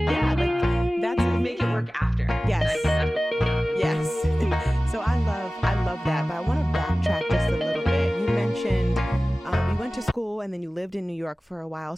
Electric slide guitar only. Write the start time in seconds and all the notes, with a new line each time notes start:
0.10 D#4
0.38 F4
2.61 D#5
2.75 A#4
2.88 D#5
3.02 A#4
3.16 D#5
3.31 A#4
3.46 A#4
7.06 D#5
7.21 A#4
7.34 D#5
7.48 A#4
7.61 D#5
7.75 A#4
7.88 A#4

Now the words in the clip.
Yeah. yeah. Like that's you make it work after. Yes. I think that's what we've done. Yes. so I love I love that. But I want to backtrack just a little bit. You mentioned um, you went to school and then you lived in New York for a while.